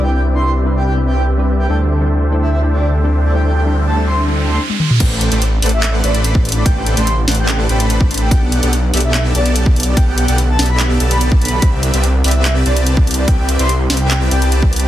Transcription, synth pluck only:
\new Staff \with { instrumentName = "Synth pluck" } { \time 4/4 \key a \dorian \tempo 4 = 145 <g c' d' e' b'>16 r8 <g c' d' e' b'>16 r8 <g c' d' e' b'>8. <g c' d' e' b'>16 r8. <g c' d' e' b'>8. | <g c' d' e' a'>16 r8 <g c' d' e' a'>16 r8 <g c' d' e' a'>8. <g c' d' e' a'>16 r8. <g c' d' e' a'>8. | <g c' d' e' a'>16 r8 <g c' d' e' a'>16 r8 <g c' d' e' a'>8. <g c' d' e' a'>16 r4. | r1 |
r1 | r1 | r1 | r1 |
r1 | }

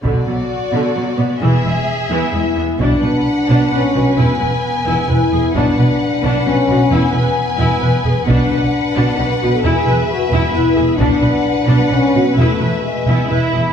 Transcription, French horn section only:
\new Staff \with { instrumentName = "French horn section" } { \time 3/4 \key b \dorian \tempo 4 = 132 r2. | r4. b8 e'4 | d'2 cis'4 | b4. b8 e'4 |
d'2 cis'4 | b2 b8 r8 | d'2 b'8. a'16 | gis'4 fis'8 b8 e'4 |
d'2 cis'8. b16 | a4 gis4 r4 | }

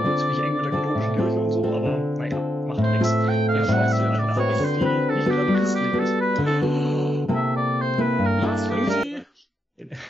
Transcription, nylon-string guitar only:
\new Staff \with { instrumentName = "Nylon-string guitar" } { \time 4/4 \key d \minor \tempo 4 = 133 << { <c' f' a'>4. <c' f' a'>4 <c' f' a'>4 <c' f' a'>8~ | <c' f' a'>4 <c' f' a'>4. <c' f' a'>4. | <g c' e'>4 r8 <c' fis' b'>4 <c' fis' b'>4 <b fis' a'>8~ | <b fis' a'>4 <b fis' a'>4 r8 <b fis' a'>4. |
<bes e' a'>4. <bes e' a'>4 <bes e' a'>4 <a d' g'>8 | } \\ { d2 a,2 | d2 a,2 | a,2 d2 | g2 d2 |
c2 g,2 | } >> }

